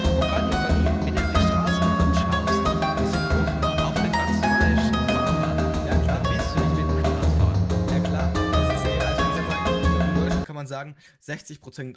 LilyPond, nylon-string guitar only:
\new Staff \with { instrumentName = "Nylon-string guitar" } { \time 4/4 \key ees \mixolydian \tempo 4 = 92 << { <aes c' ges'>8 <aes c' ges'>8 <aes c' ges'>4 <aes des' f'>16 r16 <aes des' f'>16 <aes des' f'>4 <aes c' g'>16~ | <aes c' g'>8 <aes c' g'>16 r16 <aes c' g'>8. r16 <gis b fis'>16 r16 <gis b fis'>16 <gis b fis'>4 <bes des' g'>16~ | <bes des' g'>8 <bes des' g'>16 r16 <bes des' g'>8. r16 <bes des' g'>16 r16 <bes des' g'>16 <bes des' g'>4 <ees' aes' c''>16~ | \key f \minor <ees' aes' c''>8 r16 <ees' aes' c''>8. <ees' aes' c''>16 r16 <bes des' aes'>8 r16 <bes des' aes'>8. <bes des' aes'>8 | } \\ { ees4 ees4 f4 f4 | ees4 ees4 e4 b,4 | ees4 bes,4 ees4 bes,4 | f4 c4 f4 f4 | } >> }